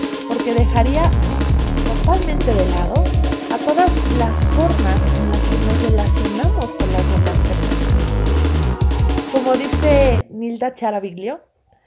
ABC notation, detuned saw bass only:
X:1
M:4/4
L:1/8
Q:"Swing 16ths" 1/4=164
K:Ebm
V:1 name="Detuned saw bass" clef=bass
z4 z F,,, B,,, D,, | E,,,4- E,,, B,,,2 G,,, | z4 z B,,, D,, E,, | D,,4- D,, A,,,2 _F,, |
z4 z A,,, D,, _F,, | A,,,4- A,,, E,,2 C,, | z4 z E,, G,,, A,, |]